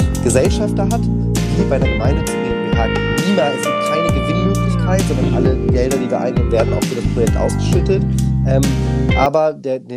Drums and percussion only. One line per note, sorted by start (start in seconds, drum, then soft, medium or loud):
0.00 kick medium
0.00 closed hi-hat medium
0.15 closed hi-hat medium
0.30 closed hi-hat medium
0.45 kick loud
0.45 closed hi-hat medium
0.91 closed hi-hat medium
1.35 snare loud
1.35 closed hi-hat medium
1.82 kick medium
2.05 kick loud
2.27 closed hi-hat medium
2.73 kick loud
2.96 cross-stick loud
3.18 snare loud
3.18 closed hi-hat medium
3.63 closed hi-hat medium
3.86 closed hi-hat soft
4.09 kick loud
4.09 closed hi-hat medium
4.55 closed hi-hat medium
4.99 snare loud
4.99 closed hi-hat medium
5.45 kick medium
5.69 kick medium
5.91 closed hi-hat medium
6.37 kick loud
6.60 cross-stick loud
6.82 snare loud
6.82 closed hi-hat medium
7.27 kick loud
7.27 closed hi-hat medium
7.50 closed hi-hat soft
7.73 kick loud
7.73 closed hi-hat medium
8.18 closed hi-hat medium
8.63 snare loud
8.63 closed hi-hat medium
9.09 kick loud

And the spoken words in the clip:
Gesellschafter hat, die bei einer gemeinnützigen GmbH niemals, es gibt keine Gewinnmöglichkeit, sondern mhm. alle Gelder, die wir einnehmen, werden auch für das Projekt ausgeschüttet. Ähm, aber der,